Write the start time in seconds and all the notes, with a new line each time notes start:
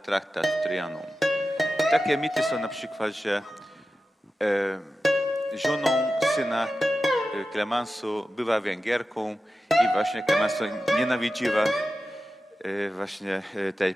0.44 D#5
1.22 C#5
1.60 D#5
1.79 F#5
2.36 E5
3.45 D#5
5.05 C#5
5.65 D#5
5.86 E5
6.22 D#5
6.68 C#5
6.81 C#5
7.04 A4
9.71 F#5
10.29 D#5
10.74 C#5
10.88 D#5
11.45 C#5
11.65 D#5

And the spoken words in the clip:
traktat Trianon. Takie mity są na przykład, że żoną syna e, Klemansu była Węgierką i właśnie Klemansu nienawidziła e, właśnie e, tej